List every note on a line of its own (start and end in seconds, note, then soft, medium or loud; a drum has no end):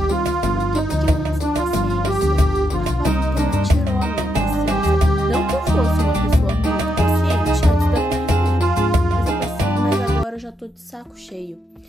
0.00 0.40 D#3 medium
0.00 0.12 G4 loud
0.09 0.29 G3 medium
0.09 0.29 C4 medium
0.09 0.30 D#4 medium
0.09 0.78 F4 loud
0.09 pandeiro medium
0.26 pandeiro medium
0.26 tamborim medium
0.26 shaker medium
0.26 surdo soft
0.43 0.85 G1 loud
0.43 1.06 G2 medium
0.43 0.74 F3 medium
0.43 0.74 B3 medium
0.43 0.74 D4 medium
0.43 pandeiro medium
0.43 tamborim medium
0.43 shaker medium
0.43 surdo medium
0.60 pandeiro soft
0.60 shaker soft
0.75 1.37 D#4 medium
0.75 pandeiro medium
0.90 1.06 D2 medium
0.90 1.35 F3 medium
0.90 1.35 B3 medium
0.90 pandeiro medium
0.90 shaker medium
0.90 surdo soft
1.08 1.36 D2 medium
1.08 pandeiro medium
1.08 tamborim medium
1.08 shaker medium
1.08 surdo loud
1.25 pandeiro soft
1.25 tamborim medium
1.25 shaker soft
1.40 1.68 F3 medium
1.40 1.69 B3 medium
1.40 1.58 D4 medium
1.40 1.69 D4 medium
1.40 pandeiro medium
1.40 shaker medium
1.56 2.08 F4 medium
1.56 pandeiro medium
1.56 tamborim medium
1.56 shaker medium
1.56 surdo soft
1.73 2.16 G1 medium
1.73 2.36 G2 medium
1.73 2.18 F3 medium
1.73 2.18 B3 soft
1.73 2.18 D4 medium
1.73 pandeiro medium
1.73 tamborim medium
1.73 shaker medium
1.73 surdo medium
1.90 pandeiro soft
1.90 shaker soft
2.05 2.75 G4 loud
2.05 pandeiro medium
2.05 tamborim medium
2.21 2.37 D2 loud
2.21 2.66 F3 medium
2.21 2.66 B3 medium
2.21 2.67 D4 medium
2.21 pandeiro medium
2.21 shaker medium
2.21 surdo soft
2.38 2.68 G1 medium
2.38 3.02 D3 medium
2.38 pandeiro medium
2.38 tamborim medium
2.38 shaker medium
2.38 surdo loud
2.55 pandeiro soft
2.55 shaker soft
2.70 2.87 G1 medium
2.70 2.91 F3 medium
2.70 2.92 B3 medium
2.70 2.92 D4 medium
2.70 3.06 F4 medium
2.70 pandeiro medium
2.86 3.03 B1 medium
2.86 pandeiro medium
2.86 tamborim medium
2.86 shaker medium
2.86 surdo soft
3.05 3.47 C2 loud
3.05 3.67 C3 medium
3.05 3.33 G3 medium
3.05 3.33 A#3 medium
3.05 3.36 D#4 medium
3.05 3.39 D#4 medium
3.05 3.33 D#4 medium
3.05 3.36 A#4 medium
3.05 3.37 C5 medium
3.05 3.37 D#5 medium
3.05 pandeiro medium
3.05 tamborim medium
3.05 shaker medium
3.05 surdo medium
3.22 pandeiro soft
3.22 shaker soft
3.37 3.65 G3 medium
3.37 3.65 A#3 medium
3.37 3.71 D4 medium
3.37 3.51 D#4 medium
3.37 3.66 D#4 medium
3.37 3.52 A#4 soft
3.37 3.52 C5 medium
3.37 3.52 D#5 medium
3.37 pandeiro medium
3.37 shaker medium
3.52 3.67 G2 medium
3.52 3.62 D#4 medium
3.52 3.63 A#4 medium
3.52 3.63 C5 medium
3.52 3.63 D#5 medium
3.52 pandeiro medium
3.52 shaker medium
3.52 surdo soft
3.70 3.98 G2 medium
3.70 4.33 G2 soft
3.70 4.02 G3 medium
3.70 4.02 A#3 medium
3.70 4.02 C4 medium
3.70 4.02 D#4 medium
3.70 pandeiro medium
3.70 tamborim medium
3.70 shaker medium
3.70 surdo loud
3.87 4.01 A#4 soft
3.87 4.02 C5 soft
3.87 4.02 D#5 soft
3.87 pandeiro soft
3.87 tamborim medium
3.87 shaker soft
4.01 4.18 D#4 medium
4.01 4.37 D#4 medium
4.01 4.18 A#4 medium
4.01 4.17 C5 medium
4.01 4.16 D#5 medium
4.01 pandeiro medium
4.17 4.63 G3 medium
4.17 4.63 C4 medium
4.17 4.64 D#4 medium
4.17 4.35 A#4 soft
4.17 4.34 C5 soft
4.17 4.34 D#5 soft
4.17 pandeiro medium
4.17 tamborim medium
4.17 shaker medium
4.17 surdo soft
4.35 4.78 G#1 medium
4.35 4.98 G#2 medium
4.35 4.70 D4 medium
4.35 4.50 G#4 medium
4.35 4.51 C5 medium
4.35 4.51 D#5 medium
4.35 4.51 G5 medium
4.35 pandeiro medium
4.35 tamborim medium
4.35 shaker medium
4.35 surdo medium
4.52 4.66 C5 soft
4.52 4.67 D#5 soft
4.52 4.67 G5 soft
4.52 pandeiro soft
4.52 shaker soft
4.67 4.95 G3 medium
4.67 4.96 C4 medium
4.67 4.96 D#4 medium
4.67 5.30 G4 loud
4.67 4.82 G#4 soft
4.67 4.82 C5 medium
4.67 4.82 D#5 medium
4.67 4.83 G5 medium
4.67 pandeiro medium
4.67 tamborim medium
4.67 shaker medium
4.83 4.99 D#2 medium
4.83 4.93 G#4 medium
4.83 4.93 C5 medium
4.83 4.93 D#5 medium
4.83 4.94 G5 medium
4.83 pandeiro medium
4.83 shaker medium
4.83 surdo soft
5.01 5.30 D2 medium
5.01 5.29 G3 medium
5.01 5.29 C4 medium
5.01 5.29 D#4 medium
5.01 pandeiro medium
5.01 tamborim medium
5.01 shaker medium
5.01 surdo loud
5.18 5.33 C5 soft
5.18 5.33 D#5 soft
5.18 5.33 G5 medium
5.18 pandeiro soft
5.18 shaker soft
5.33 5.53 G3 medium
5.33 5.53 C4 medium
5.33 5.53 D#4 medium
5.33 5.68 F4 medium
5.33 5.65 G#4 medium
5.33 5.66 C5 medium
5.33 5.66 D#5 medium
5.33 5.66 G5 medium
5.33 pandeiro medium
5.33 shaker medium
5.49 pandeiro medium
5.49 tamborim medium
5.49 shaker medium
5.49 surdo soft
5.67 6.09 D#2 loud
5.67 6.29 D#3 medium
5.67 6.11 G3 medium
5.67 6.11 A#3 medium
5.67 6.01 D#4 medium
5.67 5.98 G4 medium
5.67 5.99 D5 medium
5.67 5.99 D#5 medium
5.67 pandeiro medium
5.67 tamborim medium
5.67 shaker medium
5.67 surdo medium
5.84 pandeiro soft
5.84 shaker soft
5.99 6.13 D4 medium
5.99 6.34 D4 medium
5.99 6.14 G4 medium
5.99 6.14 D5 medium
5.99 6.14 D#5 medium
5.99 pandeiro medium
5.99 shaker medium
6.14 6.30 A#1 medium
6.14 6.59 G3 medium
6.14 6.59 A#3 medium
6.14 6.24 D4 medium
6.14 6.60 D4 medium
6.14 6.25 G4 medium
6.14 6.25 D5 medium
6.14 6.25 D#5 medium
6.14 pandeiro medium
6.14 shaker medium
6.14 surdo soft
6.32 6.60 A#1 medium
6.32 6.95 A#2 medium
6.32 6.48 C4 medium
6.32 pandeiro medium
6.32 tamborim medium
6.32 shaker medium
6.32 surdo loud
6.49 6.63 G4 soft
6.49 6.64 D5 soft
6.49 6.64 D#5 soft
6.49 pandeiro soft
6.49 tamborim medium
6.49 shaker soft
6.64 6.92 G3 medium
6.64 6.92 A#3 medium
6.64 6.80 D4 medium
6.64 6.92 D4 medium
6.64 7.66 D#4 loud
6.64 6.80 G4 medium
6.64 6.78 D5 medium
6.64 6.80 D#5 medium
6.64 pandeiro medium
6.79 6.97 G4 soft
6.79 6.96 D5 soft
6.79 6.96 D#5 soft
6.79 pandeiro medium
6.79 tamborim medium
6.79 shaker medium
6.79 surdo soft
6.97 7.40 F2 medium
6.97 7.60 F3 medium
6.97 7.28 C4 medium
6.97 7.29 D#4 medium
6.97 7.13 F4 medium
6.97 7.29 G#4 medium
6.97 7.13 G#4 medium
6.97 7.13 C5 medium
6.97 7.13 D#5 medium
6.97 pandeiro medium
6.97 tamborim medium
6.97 shaker medium
6.97 surdo medium
7.15 7.30 G#4 soft
7.15 7.30 C5 soft
7.15 7.30 D#5 soft
7.15 pandeiro soft
7.15 shaker soft
7.30 7.45 F4 medium
7.30 7.45 G#4 soft
7.30 7.46 C5 medium
7.30 7.46 D#5 medium
7.30 pandeiro medium
7.30 tamborim medium
7.30 shaker medium
7.45 7.60 C2 medium
7.45 7.90 C4 medium
7.45 7.90 D#4 medium
7.45 7.56 F4 medium
7.45 7.90 G#4 medium
7.45 7.56 G#4 medium
7.45 7.56 C5 medium
7.45 7.56 D#5 medium
7.45 pandeiro medium
7.45 shaker medium
7.45 surdo soft
7.63 7.91 F2 medium
7.63 8.25 C3 medium
7.63 7.97 D4 medium
7.63 pandeiro medium
7.63 tamborim medium
7.63 shaker medium
7.63 surdo medium
7.80 7.95 G#4 soft
7.80 7.95 C5 medium
7.80 7.95 D#5 medium
7.80 pandeiro soft
7.80 shaker soft
7.95 8.23 C4 medium
7.95 8.57 C4 medium
7.95 8.23 D#4 medium
7.95 8.27 F4 medium
7.95 8.23 G#4 medium
7.95 8.27 G#4 medium
7.95 8.28 C5 medium
7.95 8.28 D#5 medium
7.95 pandeiro medium
8.12 pandeiro medium
8.12 tamborim medium
8.12 shaker medium
8.12 surdo soft
8.29 8.71 F2 loud
8.29 8.91 F3 medium
8.29 8.59 C4 medium
8.29 8.59 D4 medium
8.29 8.60 D4 medium
8.29 8.61 G#4 medium
8.29 8.60 G#4 medium
8.29 8.61 C5 medium
8.29 8.61 F5 medium
8.29 pandeiro medium
8.29 tamborim medium
8.29 shaker medium
8.29 surdo medium
8.46 pandeiro soft
8.46 shaker soft
8.60 8.75 D4 soft
8.60 9.28 F4 loud
8.60 8.75 G#4 soft
8.60 8.76 C5 medium
8.60 8.76 F5 medium
8.60 pandeiro medium
8.76 8.91 G#2 medium
8.76 9.21 C4 medium
8.76 8.86 D4 medium
8.76 9.21 D4 medium
8.76 8.86 G#4 medium
8.76 9.21 G#4 medium
8.76 8.86 C5 medium
8.76 8.87 F5 medium
8.76 pandeiro medium
8.76 shaker medium
8.76 surdo soft
8.94 9.22 F#2 medium
8.94 9.57 F3 medium
8.94 pandeiro medium
8.94 tamborim loud
8.94 shaker medium
8.94 surdo loud
9.11 9.26 G#4 soft
9.11 9.26 C5 soft
9.11 9.26 F5 soft
9.11 pandeiro soft
9.11 tamborim medium
9.11 shaker soft
9.26 9.46 C4 medium
9.26 9.42 D4 medium
9.26 9.46 D4 medium
9.26 9.60 D#4 medium
9.26 9.46 G#4 medium
9.26 9.42 G#4 medium
9.26 9.42 C5 medium
9.26 9.41 F5 medium
9.26 pandeiro medium
9.26 shaker medium
9.26 surdo soft
9.42 9.59 G#4 soft
9.42 9.59 C5 soft
9.42 9.58 F5 medium
9.42 pandeiro medium
9.42 tamborim medium
9.42 shaker medium
9.42 surdo soft
9.59 10.01 G2 medium
9.59 10.22 G2 medium
9.59 9.91 F3 medium
9.59 9.91 B3 medium
9.59 9.93 D4 medium
9.59 9.91 D4 medium
9.59 9.75 F4 medium
9.59 9.75 G4 medium
9.59 9.76 B4 medium
9.59 9.76 D5 medium
9.59 pandeiro medium
9.59 tamborim medium
9.59 shaker medium
9.59 surdo medium
9.76 9.92 G4 soft
9.76 9.92 B4 soft
9.76 9.91 D5 soft
9.76 pandeiro soft
9.76 shaker soft
9.91 10.07 F4 soft
9.91 10.23 G4 loud
9.91 10.07 G4 soft
9.91 10.08 B4 medium
9.91 10.08 D5 medium
9.91 pandeiro medium
9.91 tamborim medium
9.91 shaker medium
10.07 10.22 D2 medium
10.07 10.23 F3 medium
10.07 10.23 B3 medium
10.07 10.23 D4 medium
10.07 10.17 F4 medium
10.07 10.17 G4 medium
10.07 10.18 B4 medium
10.07 10.18 D5 medium
10.07 pandeiro medium
10.07 shaker medium
10.07 surdo soft